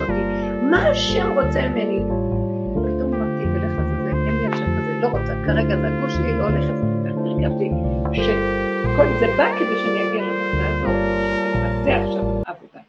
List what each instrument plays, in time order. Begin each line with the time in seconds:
Already playing: tine electric piano G3 F4 A4 A#4 D5, muted trumpet C5
0.08 fingered electric bass G1, tine electric piano G3 A#3 F4 D5 A5, muted trumpet A#4
0.43 muted trumpet A4
0.75 fingered electric bass A1
1.08 fingered electric bass G1, tine electric piano G3 A#3 F4 A4 C5
1.42 fingered electric bass D2
1.76 tine electric piano G3 A#3 F4 A4 D5
1.98 fingered electric bass G1
2.09 fingered electric bass A1, tine electric piano A2 G3 F4 C#5 A5
2.31 fingered electric bass A1
2.44 tine electric piano D5
2.66 fingered electric bass A1
2.75 fingered electric bass D2, tine electric piano D3 A3 F4 A#4
2.84 tine electric piano C5
3.13 muted trumpet G4
3.44 fingered electric bass F2
3.78 fingered electric bass D#2
3.98 tine electric piano D3 A3 F4 C5
4.12 fingered electric bass D2, muted trumpet C5
4.44 tine electric piano D3 A3 F4 G4, muted trumpet A4
4.66 fingered electric bass F2
5.13 fingered electric bass A1, muted trumpet G4
5.46 fingered electric bass D2, tine electric piano D3 A3 E4 C5, muted trumpet F4
5.54 tine electric piano F4
6.14 fingered electric bass D#2
6.48 fingered electric bass D2, tine electric piano D3 A3 F4 C#5
6.56 tine electric piano D5
6.82 fingered electric bass A2
7.16 tine electric piano D3 A3 E4 C5 A5
7.24 tine electric piano F4
7.37 fingered electric bass D2
7.51 tine electric piano G5
7.71 fingered electric bass D#2, tine electric piano F5
7.84 fingered electric bass C2, tine electric piano D5
8.05 fingered electric bass D2
8.16 fingered electric bass G1, tine electric piano G3 F4 A4 A#4 C5, string section A#3 F4 G4, muted trumpet G4
8.84 fingered electric bass A#1, muted trumpet C5
9.18 fingered electric bass A1
9.53 muted trumpet D5
9.85 tine electric piano G3 F4 A4 A#4 D5
10.19 muted trumpet C5
10.53 fingered electric bass D2
10.85 fingered electric bass G1, tine electric piano G3 F4 A#4 C#5 A5, muted trumpet A#4, string section A5
10.95 tine electric piano D5
11.54 fingered electric bass A#1
11.87 fingered electric bass G1, tine electric piano G3 F4 A#4 D5 A5
12.22 fingered electric bass A1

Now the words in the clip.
אותי? מה השם רוצה ממני? פתאום אמרתי, תלך לעזאזל, אין לי השם כזה, לא רוצה, כרגע זה הגוש שלי, לא הולכת נקודה. הרגשתי שכל זה בא כדי שאני אגיע לנקודה הזאת, והמשך קדימה. זה עכשיו העבודה,